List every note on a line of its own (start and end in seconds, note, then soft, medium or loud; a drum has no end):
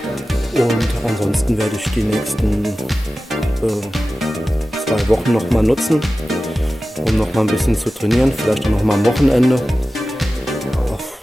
0.00 0.20 C#2 medium
0.00 0.13 A#3 medium
0.00 0.16 D#4 medium
0.00 0.16 G4 medium
0.00 0.17 A#4 medium
0.00 0.17 D#5 loud
0.00 shaker medium
0.17 0.25 C4 medium
0.17 closed hi-hat medium
0.17 shaker medium
0.30 0.46 C2 loud
0.30 0.47 D4 medium
0.30 0.47 D#4 medium
0.30 0.47 G4 medium
0.30 0.47 C5 medium
0.30 0.47 D5 loud
0.30 kick loud
0.30 crash loud
0.30 shaker medium
0.44 muted clean electric guitar stroke soft
0.44 closed hi-hat medium
0.44 shaker medium
0.56 0.65 D4 medium
0.56 0.65 D#4 medium
0.56 0.65 G4 medium
0.56 0.65 C5 medium
0.56 0.65 F5 loud
0.56 open hi-hat medium
0.56 shaker medium
0.70 0.77 C2 medium
0.70 0.95 D4 loud
0.70 0.78 D4 medium
0.70 0.95 D#4 medium
0.70 0.95 G4 medium
0.70 0.95 C5 medium
0.70 0.95 F5 loud
0.70 closed hi-hat medium
0.70 shaker medium
0.82 kick loud
0.82 snare medium
0.82 clap loud
0.82 shaker medium
0.96 1.04 D2 medium
0.96 closed hi-hat medium
0.96 shaker medium
1.08 1.17 C4 medium
1.08 1.42 D4 medium
1.08 1.42 D#4 medium
1.08 1.42 G4 medium
1.08 1.42 C5 medium
1.08 1.42 F5 medium
1.08 open hi-hat medium
1.08 shaker soft
1.22 1.36 D2 medium
1.22 closed hi-hat medium
1.22 shaker medium
1.34 1.51 C2 loud
1.34 1.43 D#4 medium
1.34 kick loud
1.34 shaker medium
1.48 closed hi-hat medium
1.48 shaker medium
1.60 1.94 D4 medium
1.60 1.94 D#4 medium
1.60 1.94 G4 medium
1.60 1.94 C5 medium
1.60 1.94 D5 loud
1.60 muted clean electric guitar stroke soft
1.60 open hi-hat medium
1.60 shaker medium
1.74 1.82 D4 medium
1.74 closed hi-hat medium
1.74 shaker medium
1.86 muted clean electric guitar stroke soft
1.86 kick loud
1.86 snare loud
1.86 clap loud
1.86 shaker medium
2.00 2.08 C2 medium
2.00 closed hi-hat medium
2.00 shaker medium
2.12 2.21 D2 medium
2.12 2.21 C4 medium
2.12 2.80 D4 loud
2.12 2.80 D#4 medium
2.12 2.80 G4 medium
2.12 2.80 C5 medium
2.12 2.80 D5 loud
2.12 open hi-hat medium
2.12 shaker medium
2.26 2.34 C#2 medium
2.26 2.34 D4 medium
2.26 closed hi-hat medium
2.26 shaker medium
2.38 2.55 C2 loud
2.38 kick loud
2.38 shaker medium
2.52 muted clean electric guitar stroke soft
2.52 closed hi-hat medium
2.52 shaker medium
2.65 2.74 D#4 medium
2.65 open hi-hat medium
2.65 shaker medium
2.78 2.86 C2 loud
2.78 2.86 D4 medium
2.78 closed hi-hat medium
2.78 shaker medium
2.91 kick loud
2.91 snare medium
2.91 clap loud
2.91 shaker medium
3.05 3.12 D2 medium
3.05 closed hi-hat medium
3.05 shaker medium
3.16 3.26 C4 medium
3.16 open hi-hat medium
3.16 shaker soft
3.30 3.38 D2 medium
3.30 3.72 D4 medium
3.30 3.72 D#4 medium
3.30 3.72 G4 medium
3.30 3.72 C5 medium
3.30 3.72 F5 medium
3.30 closed hi-hat medium
3.30 shaker medium
3.43 3.59 C2 loud
3.43 3.52 D#4 medium
3.43 kick loud
3.43 shaker medium
3.56 closed hi-hat medium
3.56 shaker medium
3.69 muted clean electric guitar stroke medium
3.69 open hi-hat medium
3.69 shaker medium
3.83 3.91 D4 medium
3.83 closed hi-hat medium
3.83 shaker medium
3.95 4.12 D4 medium
3.95 4.12 D#4 medium
3.95 4.12 G4 medium
3.95 4.12 C5 medium
3.95 4.12 D5 loud
3.95 muted clean electric guitar stroke soft
3.95 kick loud
3.95 snare loud
3.95 clap loud
3.95 shaker medium
4.09 4.17 C2 medium
4.09 closed hi-hat medium
4.09 shaker medium
4.21 4.30 D#2 loud
4.21 4.63 A#3 loud
4.21 4.30 C4 medium
4.21 4.63 D#4 medium
4.21 4.63 G4 medium
4.21 4.64 A#4 medium
4.21 4.64 D#5 loud
4.21 open hi-hat medium
4.21 shaker medium
4.35 4.43 E2 medium
4.35 4.43 D#4 medium
4.35 closed hi-hat medium
4.35 shaker medium
4.47 4.64 D#2 loud
4.47 kick loud
4.47 shaker medium
4.61 muted clean electric guitar stroke soft
4.61 closed hi-hat medium
4.61 shaker medium
4.73 4.82 A#3 medium
4.73 4.82 D#4 medium
4.73 4.82 G4 medium
4.73 4.82 A#4 medium
4.73 4.82 D#5 loud
4.73 open hi-hat medium
4.73 shaker medium
4.87 4.95 D#2 loud
4.87 5.12 A#3 medium
4.87 4.95 C4 medium
4.87 5.12 D#4 medium
4.87 5.12 G4 medium
4.87 5.12 A#4 medium
4.87 5.12 D#5 loud
4.87 closed hi-hat medium
4.87 shaker medium
4.99 kick loud
4.99 snare medium
4.99 clap loud
4.99 shaker medium
5.13 5.21 F2 medium
5.13 closed hi-hat medium
5.13 shaker medium
5.25 5.59 A#3 medium
5.25 5.34 A#3 medium
5.25 5.59 D#4 medium
5.25 5.59 G4 medium
5.25 5.59 A#4 medium
5.25 5.60 D5 medium
5.25 open hi-hat medium
5.25 shaker soft
5.39 5.47 F2 medium
5.39 closed hi-hat medium
5.39 shaker medium
5.52 5.68 D#2 loud
5.52 5.60 D#4 medium
5.52 kick loud
5.52 shaker medium
5.65 closed hi-hat medium
5.65 shaker medium
5.77 6.11 A#3 loud
5.77 6.11 D#4 medium
5.77 6.12 G4 medium
5.77 6.12 A#4 medium
5.77 6.12 D#5 loud
5.77 muted clean electric guitar stroke medium
5.77 open hi-hat medium
5.77 shaker medium
5.91 5.99 C4 medium
5.91 closed hi-hat medium
5.91 shaker medium
6.03 muted clean electric guitar stroke soft
6.03 kick loud
6.03 snare loud
6.03 clap loud
6.03 shaker medium
6.18 6.25 D#2 medium
6.18 closed hi-hat medium
6.18 shaker medium
6.29 6.39 F2 loud
6.29 6.97 A#3 loud
6.29 6.39 A#3 medium
6.29 6.97 D#4 medium
6.29 6.97 G4 medium
6.29 6.98 A#4 medium
6.29 6.98 D#5 loud
6.29 open hi-hat medium
6.29 shaker medium
6.44 6.51 E2 medium
6.44 6.51 C4 medium
6.44 closed hi-hat medium
6.44 shaker medium
6.56 6.72 D#2 loud
6.56 kick loud
6.56 shaker medium
6.70 muted clean electric guitar stroke soft
6.70 closed hi-hat medium
6.70 shaker medium
6.82 6.91 D#4 medium
6.82 open hi-hat medium
6.82 shaker medium
6.96 7.04 D#2 loud
6.96 7.04 C4 medium
6.96 closed hi-hat medium
6.96 shaker medium
7.08 kick loud
7.08 snare medium
7.08 clap loud
7.08 shaker medium
7.22 7.30 F2 loud
7.22 closed hi-hat medium
7.22 shaker medium
7.34 7.43 A#3 medium
7.34 open hi-hat medium
7.34 shaker soft
7.48 7.56 F2 loud
7.48 7.89 A#3 medium
7.48 7.89 D#4 medium
7.48 7.89 G4 medium
7.48 7.89 A#4 medium
7.48 7.89 D#5 medium
7.48 closed hi-hat medium
7.48 shaker medium
7.60 7.77 D#2 loud
7.60 7.69 D#4 medium
7.60 kick loud
7.60 shaker medium
7.74 closed hi-hat medium
7.74 shaker medium
7.86 muted clean electric guitar stroke soft
7.86 open hi-hat medium
7.86 shaker medium
8.00 8.08 C4 medium
8.00 closed hi-hat medium
8.00 shaker medium
8.12 8.30 A#3 medium
8.12 8.30 D#4 medium
8.12 8.30 G4 medium
8.12 8.30 A#4 medium
8.12 8.30 D#5 loud
8.12 muted clean electric guitar stroke soft
8.12 kick loud
8.12 snare loud
8.12 clap loud
8.12 shaker medium
8.26 8.34 D#2 medium
8.26 closed hi-hat medium
8.26 shaker medium
8.38 8.47 D2 medium
8.38 8.56 A#3 medium
8.38 8.47 A#3 medium
8.38 8.56 D#4 medium
8.38 8.56 G4 medium
8.38 8.56 A#4 medium
8.38 8.56 D#5 loud
8.38 open hi-hat medium
8.38 shaker medium
8.52 8.60 C#2 medium
8.52 8.60 C4 medium
8.52 closed hi-hat medium
8.52 shaker medium
8.64 8.81 C2 loud
8.64 8.82 D4 medium
8.64 8.82 D#4 medium
8.64 8.82 G4 medium
8.64 8.82 C5 medium
8.64 8.82 D5 loud
8.64 kick loud
8.64 shaker medium
8.78 muted clean electric guitar stroke soft
8.78 closed hi-hat medium
8.78 shaker medium
8.90 8.99 D4 medium
8.90 9.00 D#4 medium
8.90 9.00 G4 medium
8.90 9.00 C5 medium
8.90 9.00 D5 loud
8.90 open hi-hat medium
8.90 shaker medium
9.04 9.12 C2 medium
9.04 9.29 D4 loud
9.04 9.12 D4 medium
9.04 9.30 D#4 medium
9.04 9.30 G4 medium
9.04 9.30 C5 medium
9.04 9.30 D5 loud
9.04 closed hi-hat medium
9.04 shaker medium
9.17 kick loud
9.17 snare medium
9.17 clap loud
9.17 shaker medium
9.31 9.38 D2 medium
9.31 closed hi-hat medium
9.31 shaker medium
9.43 9.52 C4 medium
9.43 9.77 D4 medium
9.43 9.77 D#4 medium
9.43 9.77 G4 medium
9.43 9.77 C5 medium
9.43 9.77 D5 medium
9.43 open hi-hat medium
9.43 shaker soft
9.57 9.71 D2 loud
9.57 closed hi-hat medium
9.57 shaker medium
9.69 9.85 C2 loud
9.69 9.78 D#4 medium
9.69 kick loud
9.69 shaker medium
9.83 closed hi-hat medium
9.83 shaker medium
9.95 10.29 D4 medium
9.95 10.29 D#4 medium
9.95 10.29 G4 medium
9.95 10.29 C5 medium
9.95 10.29 D5 loud
9.95 muted clean electric guitar stroke soft
9.95 open hi-hat medium
9.95 shaker medium
10.09 10.17 D4 medium
10.09 closed hi-hat medium
10.09 shaker medium
10.21 muted clean electric guitar stroke soft
10.21 kick loud
10.21 snare loud
10.21 clap loud
10.21 shaker medium
10.35 10.43 C2 medium
10.35 closed hi-hat medium
10.35 shaker medium
10.47 10.56 D2 medium
10.47 10.56 C4 medium
10.47 11.10 D4 loud
10.47 11.10 D#4 medium
10.47 11.10 G4 medium
10.47 11.10 C5 medium
10.47 11.10 D5 loud
10.47 open hi-hat medium
10.47 shaker medium
10.61 10.69 C#2 medium
10.61 10.69 D4 medium
10.61 closed hi-hat medium
10.61 shaker medium
10.73 10.90 C2 loud
10.73 kick loud
10.73 shaker medium
10.87 muted clean electric guitar stroke soft
10.87 closed hi-hat medium
10.87 shaker medium
10.99 11.08 D#4 medium
10.99 open hi-hat medium
10.99 shaker medium